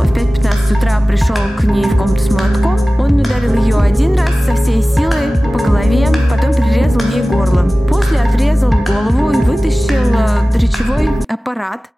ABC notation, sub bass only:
X:1
M:4/4
L:1/16
Q:"Swing 16ths" 1/4=128
K:Ab
V:1 name="Sub bass" clef=bass
A,,,12 z4 | A,,,3 B,,,6- B,,, A,,2 A,,,4 | B,,,12 z4 | B,,,3 C,,6- C,, z4 B,,,2 |
A,,,12 z4 | A,,,3 B,,,6- B,,, E,,,6 |]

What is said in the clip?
А в 5.15 утра пришел к ней в комнату с молотком. Он ударил ее один раз со всей силы по голове, потом перерезал ей горло. После отрезал голову и вытащил э, речевой аппарат.